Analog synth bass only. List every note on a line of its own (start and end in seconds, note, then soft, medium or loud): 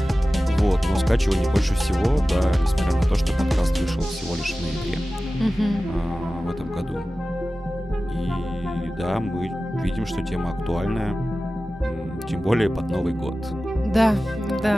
0.10 2.02 C2 medium
2.05 3.97 C2 medium
4.00 5.93 F1 medium
5.95 7.88 F1 medium
7.90 9.83 F1 medium
9.85 11.78 F1 medium
11.80 13.73 C2 medium
13.75 14.76 C2 medium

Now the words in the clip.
Вот, но скачиваний больше всего, да, несмотря на то, что подкаст вышел всего лишь в ноябре а, в этом году. И да, мы видим, что тема актуальная, тем более под Новый год. Да, О да.